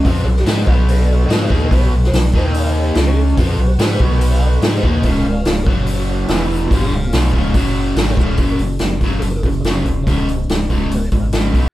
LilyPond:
<<
  \new Staff \with { instrumentName = "Tonewheel organ" } { \time 4/4 \key des \mixolydian \tempo 4 = 144 <ces' ges' ces'' ges''>1~ | <ces' ges' ces'' ges''>4. <bes ees' bes' ees''>4. <des' aes' des'' aes''>4 | <ces' ges' ces'' ges''>1 | <f' aes' des'' f''>4. <des' ges' des'' ges''>4. <b e' b' e''>4 |
<f' aes' des'' f''>2 <des' ges' des'' ges''>4 <f' aes' des'' f''>4 | r1 | r1 | }
  \new Staff \with { instrumentName = "Overdriven electric guitar" } { \clef bass \time 4/4 \key des \mixolydian <f c' f'>8 <ces ges>8 <aes ees' aes'>8 <ces ges ces'>4. <aes ees' aes'>8 <ees bes ees'>8 | <ces ges ces'>8 <ces ges>8 <ces ges>8 <ees bes ees'>4. <des aes des'>4 | <f c' f'>8 <ces ges>8 <aes ees' aes'>8 <ces ges ces'>4. <aes ees' aes'>8 <ees bes ees'>8 | <des, aes, des>8 <des, aes,>8 <des, aes,>8 <ges, des ges>4. <e, b, e>4 |
<g, d g>8 <des, aes,>8 <ces ges ces'>8 <des, aes, des>8 <ges, des ges>4 <aes, ees aes>8 <des, aes, des>8 | <ges, des ges>8 <ges, des>8 <ges, des>8 <ges, des ges>8 <ges, des>8 <ges, des>8 <ges, des ges>8 <ges, des>8 | <des, aes, des>8 <des, aes,>8 <des, aes,>8 <des, aes, des>8 <des, aes,>8 <des, aes,>8 <des, aes, des>8 <ces ges ces'>8 | }
  \new Staff \with { instrumentName = "Sub bass" } { \clef bass \time 4/4 \key des \mixolydian f,8 ces,8 aes,8 ces,4. aes,8 ees,8 | ces,8 ces,8 ces,8 ees,4. des,4 | f,8 ces,8 aes,8 ces,4. aes,8 ees,8 | des,,8 des,,8 des,,8 ges,,4. e,,4 |
g,,8 des,,8 ces,8 des,,8 ges,,4 aes,,8 des,,8 | ges,,8 ges,,8 ges,,8 ges,,8 ges,,8 ges,,8 ges,,8 ees,,8 | des,,8 des,,8 des,,8 des,,8 des,,8 aes,,8 aes,,8 ces,8 | }
  \new DrumStaff \with { instrumentName = "Drums" } \drummode { \time 4/4 <hho bd>8. sn16 <hho sn>8 bd8 hho4 <hho sn>8 bd8 | <hho bd>8. sn16 <hho sn>8 bd8 hho4 <hho sn>4 | <hho bd>4 <hho sn>8 bd8 hho4 <hho sn>16 sn16 bd8 | <hho bd>4 <hho sn>8 bd8 hho4 <hho sn>4 |
<hho bd>4 <hho sn>8 bd8 <hho bd>4 <hho sn>16 sn16 bd8 | <hho bd>8 hho8 <hho sn>8 <hho bd>8 hho8 <hho bd>8 <hho sn>8 <hho bd>8 | <hho bd>8 hho8 <hho sn>8 <hho bd>8 hho8 <hho bd>8 <hho sn>8 <hho bd>8 | }
>>